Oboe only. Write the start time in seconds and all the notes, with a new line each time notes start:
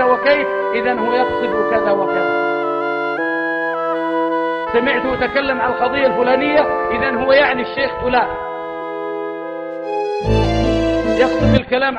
Already playing: D5
0.24 C5
0.61 B4
0.97 B4
1.52 D5
2.07 F5
2.63 E5
2.81 F5
3.17 G#5
3.74 E5
3.94 B4
4.30 B4
4.66 A4
5.05 G#4
5.42 F4
6.01 A4
6.58 D5
7.16 C5
7.36 A4
7.76 A4
8.18 G#4
10.24 C5